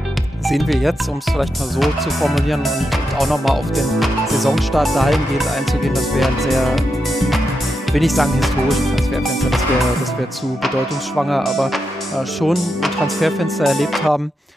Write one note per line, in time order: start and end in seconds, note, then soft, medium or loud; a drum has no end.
0.00 0.24 F#1 medium
0.05 0.11 G4 medium
0.17 kick loud
0.33 0.50 A1 medium
0.45 0.53 G5 medium
0.60 0.93 B1 medium
0.60 0.64 G4 medium
0.60 high conga medium
0.60 low conga medium
0.72 0.80 G4 medium
0.72 kick loud
1.00 1.10 B1 medium
1.00 high woodblock medium
1.27 1.62 E1 medium
1.27 1.35 E4 medium
1.27 3.46 D5 medium
1.27 3.46 F#5 medium
1.27 3.46 G5 medium
1.27 3.46 E6 medium
1.27 kick loud
1.27 cabasa medium
1.43 high conga medium
1.43 cabasa soft
1.55 open hi-hat loud
1.55 cabasa medium
1.70 2.03 E2 medium
1.70 cabasa soft
1.82 1.87 E4 medium
1.82 kick loud
1.82 clap loud
1.82 cabasa soft
1.98 2.04 E5 loud
1.98 cabasa soft
2.10 2.44 E2 medium
2.10 2.18 E4 medium
2.10 open hi-hat loud
2.10 high conga medium
2.10 cabasa medium
2.25 2.31 E4 medium
2.25 cabasa soft
2.37 kick loud
2.37 cabasa medium
2.53 2.70 D2 medium
2.53 cabasa soft
2.65 2.74 G3 medium
2.65 2.74 D4 medium
2.65 2.74 E4 medium
2.65 2.74 F#4 medium
2.65 2.74 B4 medium
2.65 2.76 E5 medium
2.65 open hi-hat loud
2.65 cabasa medium
2.80 3.14 E1 medium
2.80 2.87 B3 medium
2.80 high conga medium
2.80 cabasa soft
2.92 3.04 D4 medium
2.92 kick loud
2.92 clap loud
2.92 cabasa soft
3.08 low conga medium
3.08 cabasa soft
3.19 3.30 E1 medium
3.19 4.82 A3 medium
3.19 4.82 C#4 medium
3.19 4.82 E4 medium
3.19 4.83 G4 medium
3.19 4.83 B4 medium
3.19 open hi-hat loud
3.19 cabasa medium
3.35 cabasa soft
3.47 3.82 A1 medium
3.47 3.55 A4 medium
3.47 10.04 B4 medium
3.47 5.66 G5 medium
3.47 7.57 A5 medium
3.47 7.57 C#6 medium
3.47 kick loud
3.47 cabasa soft
3.62 high conga medium
3.62 cabasa soft
3.75 open hi-hat medium
3.75 cabasa medium
3.91 4.24 A2 medium
3.91 cabasa soft
4.02 4.07 A4 medium
4.02 kick loud
4.02 clap loud
4.02 cabasa soft
4.18 4.24 A5 loud
4.18 cabasa soft
4.30 4.65 A2 medium
4.30 4.38 A4 medium
4.30 open hi-hat loud
4.30 high conga medium
4.30 cabasa medium
4.45 4.52 A4 medium
4.45 cabasa soft
4.58 kick loud
4.58 cabasa medium
4.73 4.90 G1 medium
4.73 cabasa soft
4.85 4.94 A3 medium
4.85 4.94 C#4 medium
4.85 4.94 E4 medium
4.85 4.94 G4 medium
4.85 4.95 B4 medium
4.85 4.97 A5 medium
4.85 open hi-hat loud
4.85 cabasa medium
5.00 5.34 A1 medium
5.00 5.07 E4 medium
5.00 high conga medium
5.00 low conga medium
5.00 cabasa soft
5.13 5.24 G4 medium
5.13 kick loud
5.13 clap loud
5.13 cabasa soft
5.29 cabasa soft
5.40 5.50 A1 medium
5.40 7.02 A3 medium
5.40 7.02 C#4 medium
5.40 7.03 D4 medium
5.40 7.03 F#4 medium
5.40 7.03 B4 medium
5.40 open hi-hat medium
5.40 cabasa medium
5.40 high woodblock medium
5.56 cabasa soft
5.68 6.02 B1 medium
5.68 5.75 B3 medium
5.68 kick loud
5.68 cabasa soft
5.83 high conga medium
5.83 cabasa soft
5.95 open hi-hat loud
5.95 cabasa medium
6.10 6.44 F#1 medium
6.10 cabasa soft
6.23 6.28 B3 medium
6.23 kick loud
6.23 clap loud
6.23 cabasa soft
6.38 6.44 B4 loud
6.38 cabasa soft
6.50 6.85 F#1 medium
6.50 6.58 B3 medium
6.50 open hi-hat loud
6.50 high conga medium
6.50 cabasa medium
6.66 6.72 B3 medium
6.66 cabasa soft
6.78 kick loud
6.78 cabasa soft
6.93 7.10 A1 medium
6.93 cabasa soft
7.05 7.14 A3 medium
7.05 7.14 C#4 medium
7.05 7.14 D4 medium
7.05 7.15 F#4 medium
7.05 7.17 B4 medium
7.05 7.15 B4 medium
7.05 open hi-hat loud
7.05 cabasa loud
7.21 7.54 B1 medium
7.21 7.27 F#3 medium
7.21 high conga medium
7.21 cabasa soft
7.33 7.45 A3 medium
7.33 kick loud
7.33 clap loud
7.33 cabasa medium
7.48 low conga medium
7.48 cabasa soft
7.60 7.71 B1 medium
7.60 9.22 G3 medium
7.60 9.23 B3 medium
7.60 9.23 D4 medium
7.60 9.23 B4 medium
7.60 10.06 D6 medium
7.60 open hi-hat loud
7.60 cabasa loud
7.76 cabasa soft
7.88 8.23 B1 loud
7.88 7.96 G4 medium
7.88 kick loud
7.88 cabasa soft
8.03 high conga medium
8.03 cabasa soft
8.16 open hi-hat loud
8.16 cabasa medium
8.31 8.64 F#1 medium
8.31 cabasa soft
8.43 8.48 G4 medium
8.43 kick loud
8.43 clap loud
8.43 cabasa medium
8.58 8.64 G5 loud
8.58 cabasa soft
8.71 9.05 F#1 medium
8.71 8.78 G4 medium
8.71 open hi-hat loud
8.71 high conga medium
8.71 cabasa loud
8.86 8.92 G4 medium
8.86 cabasa soft
8.98 kick loud
8.98 cabasa medium
9.14 9.22 F#1 medium
9.14 cabasa soft
9.25 9.40 G3 medium
9.25 9.40 B3 medium
9.25 9.40 D4 medium
9.25 9.40 F#4 medium
9.25 9.40 B4 medium
9.25 9.37 G5 medium
9.25 open hi-hat loud
9.25 cabasa medium
9.41 9.81 F#1 medium
9.41 9.47 D4 medium
9.41 high conga medium
9.41 low conga medium
9.41 cabasa soft
9.53 9.64 F#4 medium
9.53 kick loud
9.53 clap loud
9.53 high tom medium
9.53 cabasa soft
9.68 high tom medium
9.68 cabasa soft
9.81 9.91 B1 loud
9.81 open hi-hat loud
9.81 cabasa loud
9.81 high woodblock medium
9.96 10.06 G3 medium
9.96 10.07 D4 medium
9.96 10.07 E4 medium
9.96 10.08 F#4 medium
9.96 10.08 B4 medium
9.96 mid tom medium
9.96 open hi-hat medium
9.96 cabasa soft
10.07 12.25 G3 medium
10.07 14.08 G3 medium
10.07 12.25 D4 medium
10.07 10.16 E4 medium
10.07 12.25 E4 medium
10.07 12.26 F#4 medium
10.07 12.26 B4 medium
10.07 12.26 E5 medium
10.07 12.26 F#5 medium
10.07 12.26 D6 medium
10.36 open hi-hat medium
10.63 10.68 E4 medium
10.63 clap loud
10.78 10.85 E5 medium
10.91 10.98 E4 medium
10.91 open hi-hat medium
11.06 11.12 E4 medium
11.46 11.57 E5 medium
11.46 open hi-hat medium
11.61 11.67 B3 medium
11.73 11.85 D4 medium
11.73 clap loud
12.01 open hi-hat medium
12.27 14.08 A3 medium
12.27 14.08 C#4 medium
12.27 14.08 E4 medium
12.27 14.08 G4 medium
12.27 12.36 A4 medium
12.27 14.08 B4 medium
12.27 14.08 A5 medium
12.27 14.08 C#6 medium
12.56 open hi-hat medium
12.83 12.88 A4 medium
12.83 clap loud
12.98 13.05 A5 medium
13.11 13.18 A4 medium
13.11 open hi-hat medium
13.26 13.32 A4 medium
13.66 13.77 A5 medium
13.66 open hi-hat loud
13.81 13.87 E4 medium
13.94 14.05 G4 medium
13.94 clap loud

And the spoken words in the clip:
Sehen wir jetzt, um es vielleicht mal so zu formulieren und, und auch nochmal auf den Saisonstart dahingehend einzugehen, dass wir ein sehr will nicht sagen historisches Transferfenster, das wäre das wäre zu bedeutungsschwanger, aber äh, schon ein Transferfenster erlebt haben,